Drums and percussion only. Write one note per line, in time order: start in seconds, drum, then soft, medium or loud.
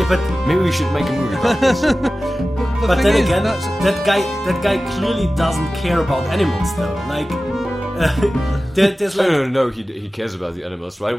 0.12 high conga soft
0.29 high conga loud
0.29 low agogo medium
0.46 high conga soft
0.46 low conga medium
0.46 low agogo loud
0.64 high conga soft
0.64 low agogo medium
0.82 high conga soft
0.82 low agogo medium
1.00 high conga medium
1.00 low timbale medium
1.00 low agogo loud
1.17 high conga medium
1.34 high conga soft
1.34 low agogo medium
1.52 high conga soft
1.52 low agogo medium
1.69 high conga loud
1.69 low agogo loud
1.87 high conga soft
1.87 high timbale medium
2.05 high conga soft
2.05 high timbale medium
2.05 low agogo medium
2.22 high conga soft
2.22 low timbale medium
2.22 low agogo loud
2.39 high conga medium
2.39 low timbale loud
2.58 low timbale medium
2.58 low agogo medium
2.75 high conga soft
2.75 low agogo loud
2.93 high conga soft
3.10 high conga loud
3.10 low agogo medium
3.27 high conga soft
3.27 low conga medium
3.27 low agogo loud
3.44 high conga soft
3.44 low agogo medium
3.62 high conga soft
3.62 low agogo medium
3.80 high conga medium
3.80 low timbale medium
3.80 low agogo loud
4.15 high conga soft
4.15 low agogo medium
4.32 high conga soft
4.32 low agogo medium
4.49 high conga loud
4.49 low agogo loud
4.66 high conga soft
4.85 high conga soft
4.85 low agogo medium
5.02 high conga soft
5.02 low agogo loud
5.19 high conga medium
5.37 high conga medium
5.37 low agogo medium
5.55 high conga soft
5.55 low agogo loud
5.72 high conga soft
5.89 high conga loud
5.89 low agogo medium
6.07 high conga soft
6.07 low conga medium
6.07 low agogo loud
6.25 high conga soft
6.25 low agogo medium
6.42 high conga soft
6.42 low agogo medium
6.60 high conga medium
6.60 low agogo loud
6.77 high conga medium
6.95 high conga soft
6.95 low agogo medium
7.12 high conga soft
7.12 low agogo medium
7.30 high conga loud
7.30 low agogo loud
7.47 high conga soft
7.65 high conga soft
7.65 high timbale medium
7.65 low agogo medium
7.82 high conga soft
7.82 low agogo loud
8.00 high conga medium
8.17 high conga medium
8.17 low timbale loud
8.17 low agogo medium
8.35 low conga loud
8.35 low timbale loud